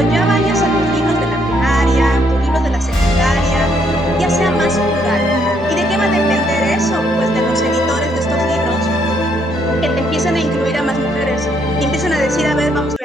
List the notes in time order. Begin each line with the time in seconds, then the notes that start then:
Already playing: A#1 A#2 G4
0.09 G3 D#4 D#5 G5
0.54 D#4 F4 G5
1.02 D#4 F4 G5
1.49 C2 C3 A#3 E4 G4 C5 A#5
1.98 E4 A#5
2.47 E4 A#5
2.91 F2 C3 F3 G#3 D4 G#4 C5 F5, concert bass drum, crash
3.35 E3 E5
4.25 F3 G#3 C4 D5 F5
4.49 G3 G5
4.70 G#3 G#5
5.15 C4 C6
5.36 B3 B5
5.58 E2 G3 A3 C4 G4 E5 A5
6.02 D4
6.47 E4
6.89 A3 C5 E5 A5
7.34 B3 B5
8.22 G3 A3 C4 E4 C5 E5 A5
8.66 G3 D5
9.10 A3 C5
9.53 E3 C4 B4 C5 E5
9.99 A4
10.42 C5
10.82 D2 F3 D4 A4 D5 F5
11.27 G3 G5
12.14 F3 A3 A4 B4 A5
12.58 G3 A4